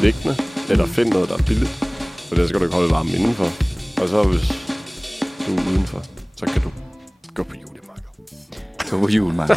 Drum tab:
HH |o-o-o-oxoxo-o-o-|o-o-o-o-o-oxo-o-|o-o-o-oxoxo-o-o-|o-o-oxo-o-o-oxoo|
SD |----o-o-----o---|--o-ooo---------|----o-o-----o---|--o-o-----o-o-oo|
BD |o-------o------o|oo--------o-----|o-------o------o|oo--------------|

HH |----------------|----------------|
SD |--------o-------|----------------|
BD |o--------o------|----------------|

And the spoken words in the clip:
liggende, eller Mm. find noget, der er billigt. For det skal du ikke holde varmen indenfor. Og så hvis du er udenfor, så kan du gå på julemarked. Gå på jul, mand.